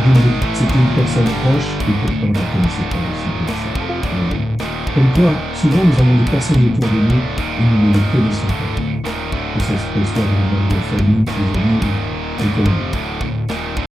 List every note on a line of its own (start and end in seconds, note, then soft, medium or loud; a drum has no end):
0.00 0.13 D#1 medium
0.00 0.14 D#2 medium
0.00 0.14 A#2 loud
0.00 0.14 D#3 loud
0.15 0.41 G#1 loud
0.15 0.41 G#2 medium
0.15 0.41 D#3 loud
0.15 0.42 G#3 loud
0.15 snare loud
0.15 crash medium
0.41 0.68 A1 loud
0.41 0.70 A2 medium
0.41 0.70 E3 loud
0.41 0.71 A3 loud
0.41 kick loud
0.41 crash medium
0.69 1.21 D#1 loud
0.69 1.25 D#2 medium
0.69 1.24 A#2 medium
0.69 1.25 D#3 loud
0.69 kick loud
0.69 crash medium
0.98 crash medium
1.25 1.77 G1 medium
1.25 1.80 G2 medium
1.25 1.80 D3 medium
1.25 1.81 G3 medium
1.25 snare loud
1.25 crash medium
1.54 crash medium
1.80 2.07 D1 medium
1.80 2.08 D2 medium
1.80 2.08 A2 loud
1.80 2.09 D3 loud
1.80 kick loud
1.80 open hi-hat medium
2.08 2.34 D1 medium
2.08 2.32 D2 medium
2.08 2.31 A2 medium
2.08 kick loud
2.34 2.62 D#1 medium
2.34 2.64 D#2 loud
2.34 2.64 A#2 medium
2.34 2.64 D#3 loud
2.34 snare loud
2.34 open hi-hat medium
2.64 2.90 D1 loud
2.64 2.92 D2 medium
2.64 2.92 A2 medium
2.64 2.92 D3 loud
2.64 kick loud
2.91 3.44 D#1 medium
2.91 3.47 D#2 medium
2.91 3.48 A#2 medium
2.91 3.48 D#3 loud
2.91 kick loud
2.91 open hi-hat medium
3.47 3.73 D1 medium
3.47 3.75 D2 medium
3.47 3.75 A2 medium
3.47 3.75 D3 medium
3.47 snare loud
3.47 open hi-hat medium
3.75 4.01 F1 medium
3.75 4.03 F2 medium
3.75 4.03 C3 loud
3.75 4.03 F3 medium
3.75 kick loud
4.03 4.29 D1 loud
4.03 4.30 D2 medium
4.03 4.30 A2 medium
4.03 4.31 D3 loud
4.03 kick loud
4.03 open hi-hat medium
4.31 4.57 D1 medium
4.31 4.54 D2 medium
4.31 4.54 A2 medium
4.31 kick medium
4.59 4.86 D#1 loud
4.59 4.87 D#2 loud
4.59 4.87 A#2 loud
4.59 4.87 D#3 loud
4.59 snare loud
4.59 open hi-hat medium
4.86 5.13 D1 loud
4.86 5.14 D2 medium
4.86 5.14 A2 loud
4.86 5.15 D3 medium
4.86 kick medium
5.15 5.67 D#1 medium
5.15 5.70 D#2 medium
5.15 5.70 A#2 medium
5.15 5.70 D#3 loud
5.15 kick loud
5.15 open hi-hat medium
5.71 5.97 D1 medium
5.71 5.98 D2 medium
5.71 5.99 A2 medium
5.71 5.99 D3 loud
5.71 snare loud
5.71 open hi-hat medium
5.98 6.24 F1 medium
5.98 6.26 F2 medium
5.98 6.27 C3 loud
5.98 6.27 F3 loud
5.98 kick medium
6.27 6.53 D1 medium
6.27 6.54 D2 loud
6.27 6.54 A2 medium
6.27 6.54 D3 loud
6.27 kick loud
6.27 open hi-hat medium
6.54 6.80 D1 medium
6.54 6.77 D2 medium
6.54 6.77 A2 medium
6.54 kick medium
6.81 7.09 D#1 medium
6.81 7.09 D#2 medium
6.81 7.09 A#2 loud
6.81 7.10 D#3 loud
6.81 snare loud
6.81 open hi-hat soft
7.09 7.36 D1 medium
7.09 7.36 D2 medium
7.09 7.36 A2 loud
7.09 7.37 D3 loud
7.09 kick medium
7.37 7.90 D#1 loud
7.37 7.92 D#2 medium
7.37 7.92 A#2 medium
7.37 7.93 D#3 loud
7.37 kick loud
7.37 open hi-hat medium
7.93 8.45 D#1 medium
7.93 8.48 D#2 medium
7.93 8.48 A#2 medium
7.93 8.48 D#3 medium
7.93 snare loud
7.93 open hi-hat medium
8.49 8.75 D1 medium
8.49 8.76 D2 medium
8.49 8.76 A2 medium
8.49 8.76 D3 loud
8.49 kick medium
8.49 open hi-hat medium
8.77 9.03 D1 medium
8.77 8.99 D2 medium
8.77 8.99 A2 medium
8.77 kick medium
9.04 9.30 D#1 medium
9.04 9.31 D#2 medium
9.04 9.31 A#2 medium
9.04 9.31 D#3 medium
9.04 snare loud
9.04 open hi-hat medium
9.32 9.58 D1 loud
9.32 9.59 D2 medium
9.32 9.59 A2 medium
9.32 9.60 D3 loud
9.32 kick loud
9.60 10.12 D#1 loud
9.60 10.14 D#2 medium
9.60 10.15 A#2 medium
9.60 10.15 D#3 loud
9.60 kick loud
9.60 open hi-hat medium
10.15 10.67 D#1 loud
10.15 10.70 D#2 medium
10.15 10.70 A#2 medium
10.15 10.71 D#3 loud
10.15 snare loud
10.15 open hi-hat medium
10.70 10.97 D1 medium
10.70 10.98 D2 loud
10.70 10.99 A2 medium
10.70 10.99 D3 medium
10.70 kick loud
10.70 open hi-hat soft
10.99 11.25 D1 medium
10.99 11.21 D2 medium
10.99 11.22 A2 medium
10.99 kick medium
11.26 11.52 D#1 medium
11.26 11.54 D#2 loud
11.26 11.54 A#2 medium
11.26 11.54 D#3 loud
11.26 snare loud
11.26 open hi-hat medium
11.54 11.80 D1 loud
11.54 11.82 D2 medium
11.54 11.82 A2 medium
11.54 11.82 D3 medium
11.54 kick loud
11.82 12.34 D#1 loud
11.82 12.37 D#2 medium
11.82 12.37 A#2 medium
11.82 12.38 D#3 loud
11.82 kick loud
11.82 open hi-hat medium
12.37 12.63 D1 medium
12.37 12.65 D2 medium
12.37 12.65 A2 medium
12.37 12.65 D3 medium
12.37 snare loud
12.37 open hi-hat medium
12.66 12.91 F1 loud
12.66 12.92 F2 medium
12.66 12.93 C3 medium
12.66 12.93 F3 loud
12.66 kick loud
12.93 13.19 D1 loud
12.93 13.21 D2 medium
12.93 13.21 A2 medium
12.93 13.21 D3 medium
12.93 kick loud
12.93 open hi-hat medium
13.21 13.47 D1 medium
13.21 13.44 D2 medium
13.21 13.45 A2 medium
13.21 kick medium
13.49 13.75 D#1 loud
13.49 13.76 D#2 medium
13.49 13.76 A#2 medium
13.49 13.77 D#3 loud
13.49 snare loud
13.49 open hi-hat medium
13.77 13.86 D1 loud
13.77 13.86 D2 medium
13.77 13.86 A2 medium
13.77 13.86 D3 medium
13.77 kick loud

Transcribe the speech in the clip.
c'était une personne proche, et pourtant, je la connaissais pas aussi bien que ça. Vous voyez Comme quoi, souvent, nous avons des personnes autour de nous, et nous ne les connaissons pas. Que ce soit qu'elles soient de la famille, des amis ou des collègues.